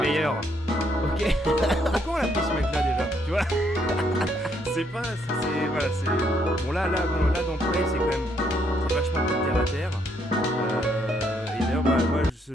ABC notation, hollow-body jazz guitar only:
X:1
M:4/4
L:1/8
Q:"Swing" 1/4=156
K:G#m
V:1 name="Hollow-body jazz guitar"
E4 z2 c A | B3 d (3e d e f c | B A G ^E F2 c A | B z4 z B2 |
c B2 z3 B2 | c A2 z3 B2 | c B2 z4 z | c d e f =g e z2 |]